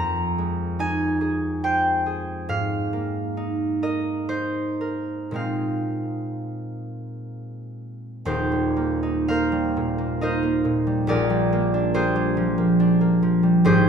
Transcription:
harp
Already playing: F2 C4 D#4 C5 A#5 C6
0.38 G#3
0.79 D#4 G#5
1.21 G#4
1.64 C5 G5
2.06 G#4
2.49 G#2 F5
2.93 A#3
3.37 D#4
3.83 A#4 D#5
4.29 D#4 C5
4.81 A#4
5.31 A#2 G#3 C4 D#4
5.36 F5
8.25 D#1 D#2 D#4 G4 C5
8.52 G3
8.77 A#3
9.03 D#4
9.28 A#3 A#4 C5 F5
9.52 G3
9.77 A#2
9.98 A#3
10.21 D#4 A#4 C5 D#5
10.43 A#3
10.65 A#2
10.87 G3
11.07 A#1 A#2 G#4 A#4 D5
11.30 G3
11.53 A#3
11.74 D4
11.94 A#3 G4 G#4 C5
12.16 G3
12.37 F3
12.58 A#3
12.80 D4
13.01 A#3
13.23 F3
13.43 G3
13.64 G#1 G#2 G4 G#4 C5

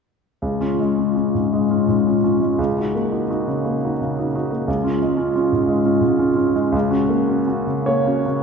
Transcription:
grand piano
0.42 C#2
0.61 C#4 F4
0.80 G#3
0.99 C#4 F4
1.16 C#4 F4
1.35 G#2
1.53 G#3
1.70 C#4 F4
1.88 G#2
2.07 C#4 F4
2.24 C#4 F4
2.41 G#3
2.59 C#2
2.78 D#4 F#4
2.95 A#3
3.12 D#4 F#4
3.30 D#4 F#4
3.47 C#3
3.65 A#3
3.84 D#4 F#4
4.01 C#3
4.19 D#4 F#4
4.35 D#4 F#4
4.51 A#3
4.68 C#2
4.84 C#4 F4
5.02 G#3
5.17 C#4 F4
5.36 C#4 F4
5.52 G#2
5.68 G#3
5.85 C#4 F4
6.01 G#2
6.19 C#4 F4
6.36 C#4 F4
6.55 G#3
6.72 C#2
6.91 C#4 F#4
7.09 A#3
7.28 C#4 F#4
7.47 C#4 F#4
7.67 C#3
7.86 A#3 C#5
8.06 C#4 F#4
8.26 C#3

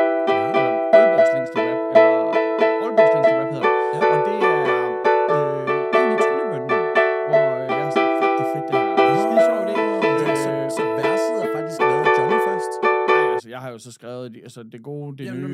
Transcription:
ukulele
Already playing: E4 G4 B4 E5
0.27 E4 G4 B4 E5
0.54 E4 G4 B4 E5
0.93 E4 G4 B4 E5
1.18 E4 B4 E5
1.56 E4 A4 B4 E5
1.95 E4 A4 B4 E5
2.33 E4 A4 B4 E5
2.58 E4 A4 B4 E5
2.97 E4 A4 B4 E5
3.24 E4 A4 E5
3.61 F#4 A4 B4 D5
4.01 F#4 A4 B4 D5
4.41 F#4 A4 B4 D5
4.65 F#4 A4 B4 D5
5.04 F#4 A4 B4 D5
5.29 F#4 A4 D5
5.67 F#4 A4 D5 E5
5.93 F#4 A4 D5 E5
6.18 F#4 A4 D5 E5
6.69 F#4 A4 D5 E5
6.95 F#4 A4 D5 E5
7.33 F#4 A4 E5
7.69 E4 G4 B4 E5
7.96 E4 G4 B4 E5
8.22 E4 G4 B4 E5
8.72 E4 G4 B4 E5
8.97 E4 G4 B4 E5
9.37 E4 B4 E5
9.75 E4 A4 B4 E5
10.02 E4 A4 B4 E5
10.26 E4 A4 B4 E5
10.77 E4 A4 B4 E5
11.03 E4 A4 B4 E5
11.42 E4 A4 E5
11.79 F#4 A4 B4 D5
12.04 F#4 A4 B4 D5
12.29 F#4 A4 B4 D5
12.82 F#4 A4 B4 D5
13.08 F#4 A4 B4 D5

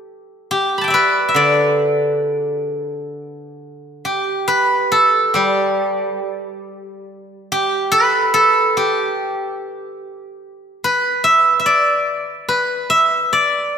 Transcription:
guzheng
Already playing: G4 A4
0.51 G4
0.78 A5 B5
0.84 E5 G5
0.90 B4 D5
1.29 E5
1.34 D3 D5
4.05 G4
4.48 B4
4.92 A4
5.34 G3 G4
7.52 G4
7.92 B4
8.34 A4
8.77 G4
10.84 B4
11.24 E5
11.60 E5
11.66 D5
12.48 B4
12.90 E5
13.33 D5

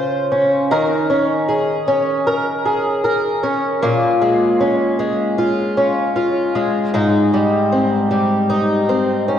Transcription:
twelve-string acoustic guitar
Already playing: C#3 C#4 F4 C5
0.31 C#4
0.71 D#3 A#4
1.10 C#4
1.48 G#4
1.88 C#4
2.27 A#4
2.66 G#4
3.04 A#4
3.43 C#4
3.82 A#2 F4
4.21 G#3
4.60 C#4
4.99 G#3
5.39 F4
5.77 C#4
6.16 F4
6.55 G#3
6.94 G#2 D#4
7.33 G3
7.72 C4
8.11 G3
8.50 D#4
8.89 C4
9.28 C#4

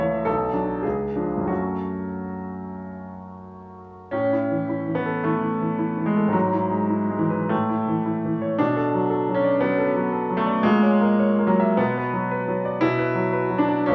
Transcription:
grand piano
Already playing: C#2 A3 E5
0.00 E3 E4 C#5
0.25 B1 A4
0.53 F#3 D4
0.82 C#2 G#4
1.15 F3 D4
1.37 F#2
1.45 F#3 A3 C#4 F#4
4.11 A2 C#4
4.33 E4
4.51 E3
4.69 E4
4.88 E3
4.95 B3
5.06 A4
5.24 E3 A3
5.43 E4
5.62 E3
5.79 E4
5.97 E3
6.06 G#3
6.17 A4
6.28 G#2
6.32 F#3
6.53 E4
6.71 G#3
6.90 E4
7.10 G#3
7.19 E3
7.30 B4
7.49 A2 A3
7.69 E4
7.88 E3
8.06 E4
8.25 E3
8.42 C#5
8.59 B2 D4
8.76 A4
8.94 F#3
9.10 A4
9.28 F#3
9.34 C#4
9.44 D5
9.60 F#3 B3
9.78 A4
9.96 F#3
10.12 A4
10.30 F#3
10.37 A3
10.46 D5
10.63 A#2 G#3
10.83 C#5
11.01 A#3
11.19 C#5
11.38 A#3
11.47 F#3
11.60 E5
11.77 B2 B3
11.98 B4
12.13 F#3
12.31 B4
12.48 F#3
12.65 D5
12.81 B2 E4
12.99 B4
13.15 F#3
13.33 B4
13.50 F#3
13.58 D4
13.69 D5
13.86 C#2 C#4

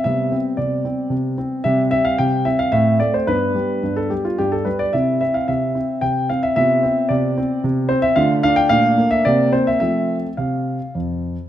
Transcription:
grand piano
0.04 C3 G3 B3 E5
0.32 C4
0.57 C3 D5
0.85 C4
1.10 C3
1.38 C4
1.64 C3 G3 C4 E5
1.91 C4 E5
2.05 F5
2.18 C3 G5
2.45 C4 E5
2.59 F5
2.72 A2 A3 C4 E5
3.00 A3 D5
3.14 C5
3.27 G2 B3 D4 B4
3.55 G3
3.83 G2
3.96 A4
4.10 G3 G4
4.25 F4
4.38 G2 G4
4.52 A4
4.65 G3 B4
4.79 D5
4.93 C3 C4 E4 E5
5.21 C4 E5
5.34 F5
5.48 C3 E5
5.75 C4
6.01 C3 G5
6.29 C4 F5
6.43 E5
6.56 C3 B3 F4 E5
6.83 C4
7.09 C3 D5
7.37 C4
7.64 C3
7.89 C4 C5
8.02 E5
8.16 D3 A3 F4 F5
8.43 D4 F5
8.56 G5
8.69 A#2 A3 D4 F5
8.98 A#3
9.11 E5
9.25 C3 A#3 C4 D5
9.53 C4 C5
9.67 E5
9.80 F3 A3 C4 E5
10.37 C3 F5
10.95 F2

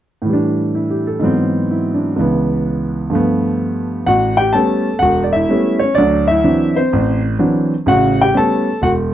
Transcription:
grand piano
0.22 A2 E3
0.29 G3
0.33 D4
0.75 E4
0.90 G4
1.07 A4
1.20 G#2 E3 F#3
1.24 B3 C4
1.71 E4
1.94 D4
2.16 C#2 C#3 E3
2.20 B3
3.10 G2 F3 A3
3.15 B3
4.06 A1 F#4 F#5
4.37 G4 G5
4.53 G3 A3 B3 C#4 A4 A5
4.99 E1 F#4 F#5
5.24 D5
5.33 E4 E5
5.49 G3 A3 B3 C#4
5.79 C#5
5.84 C#4
5.95 D2 F#3 D4 D5
6.28 E4 E5
6.44 E3 F#3 C4 D4
6.76 C4 C5
6.93 A1
7.39 E3 F#3 C4 D4
7.86 A1 C#3 F#4 F#5
8.21 G4 G5
8.34 G3 A3 B3 C#4 A5
8.38 A4
8.82 E1 F#4 F#5

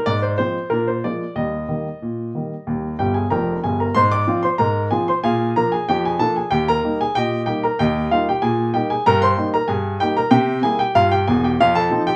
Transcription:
grand piano
0.06 G#2 D5
0.22 C5
0.38 F3 G#3 C4 C5
0.70 A#2 D4 A#4
0.87 C5
1.04 F3 G#3 A#3 D5
1.36 D#2 G3 D#5
1.68 D#3 G3 A#3
2.02 A#2
2.35 D#3 G3 A#3
2.67 D#2 G3
2.99 G1 G2 G4 G5
3.14 G#4 G#5
3.30 F1 F2 A#4 G5 A#5
3.63 G1 G2 G#4 G#5
3.80 A#4 A#5
3.95 G#2 C5 C6
4.12 D5 D6
4.27 F3 C4 F4
4.43 C5 C6
4.58 G#2 A#4 A#5
4.91 F3 C4 F4 G#4 G#5
5.08 C5 C6
5.24 A#2 G#4 F5 G#5
5.56 F3 A#3 D4 A#4 A#5
5.72 G#4 G#5
5.89 F2 G4 G5
6.05 G#4 G#5
6.19 F3 A#3 D4 A4 A5
6.36 G#4 G#5
6.51 D#2 G4 G5
6.68 A#4 A#5
6.84 G3 A#3 D#4
7.01 G#4 G#5
7.15 A#2 G4 D#5 G5
7.46 G3 A#3 D#4 G4 G5
7.63 A#4 A#5
7.79 D#2 G4 D#5 G5
8.11 G3 A#3 D#4 F4 F5
8.29 G4 G5
8.42 A#2 G#4 G#5
8.74 G3 A#3 D#4 G4 G5
8.90 G#4 G#5
9.06 G2 A#4 A#5
9.22 C5 C6
9.37 G3 A#3 D#4
9.54 A#4 A#5
9.68 G2 G#4 G#5
10.00 G3 A#3 D#4 G4 G5
10.17 A#4 A#5
10.31 C3 G4 E5 G5
10.63 G3 A#3 E4 G#4 G#5
10.79 G4 G5
10.95 G2 F4 F5
11.12 G4 G5
11.28 E1 E2 G#4 G#5
11.44 G4 G5
11.60 F2 F4 F5
11.75 A4 A5
11.91 F3 C4 D#4
12.07 G4 G5

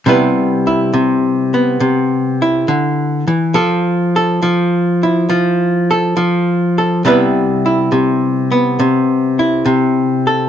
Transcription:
hollow-body jazz guitar
0.06 C3 G3 B3 E4 B4
0.67 E4
0.94 C3
1.54 B3
1.80 C3
2.42 E4
2.68 D3
3.27 E3
3.54 F3 A4
4.16 A4
4.42 F3
5.03 E4
5.29 F3
5.91 A4
6.17 F3
6.78 A4
7.05 C3 G3 B3 E4 B4
7.66 E4
7.92 C3
8.52 B3
8.80 C3
9.39 E4
9.66 C3
10.27 A4

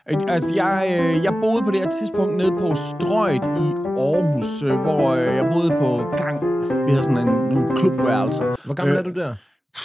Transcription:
grand piano
0.13 G3 G4
0.27 B3 B4
0.42 E3 E4
0.70 G3 G4
0.98 C4 C5
1.13 E3 E4
1.27 A3 A4
1.56 C4 C5
1.85 E4 E5
2.14 G#3 G#4
2.43 F3 F4
2.57 G#3 G#4
2.71 D3 D4
2.99 F3 F4
3.27 G3 G4
3.42 D3 D4
3.56 F3 F4
3.85 G3 G4
4.13 D4 D5
4.42 A3 A4
4.70 G3 G4 A4
4.84 G3 G4 A4
4.98 E3 E4 E5
5.26 G3 G4 A4
5.41 E3 E4 E5
5.69 D3 D4 D5
5.98 F3 F4 A4
6.12 D3 D4 D5
6.42 F3 F4 G#4
6.70 C3 C4 C5
6.98 E3 E4 G4
7.12 E3 E4 G4
7.26 C3 C4 C5
7.55 E3 E4 G4
7.70 C3 C4 C5
7.98 C3 C4 C5
8.27 D#3 D#4 G4
8.41 B2 B3 B4

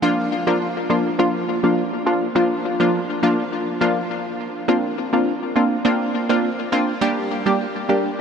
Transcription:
synth stab
0.02 F3 A#3 D4 F4
0.47 F3 A#3 D4 F4
0.90 F3 A#3 D4 F4
1.19 F3 A#3 D4 F4
1.63 F3 A#3 D4 F4
2.06 F3 A#3 D4 F4
2.35 F3 A#3 D4 F4
2.80 F3 A#3 D4 F4
3.23 F3 A#3 D4 F4
3.81 F3 A#3 D4 F4
4.68 A#3 C4 D4 F4
5.13 A#3 C4 D4 F4
5.56 A#3 C4 D4 F4
5.85 A#3 C4 D4 F4
6.29 A#3 C4 D4 F4
6.72 A#3 C4 D4 F4
7.01 G3 A#3 D4 G4
7.46 G3 A#3 D4 G4
7.89 G3 A#3 D4 G4

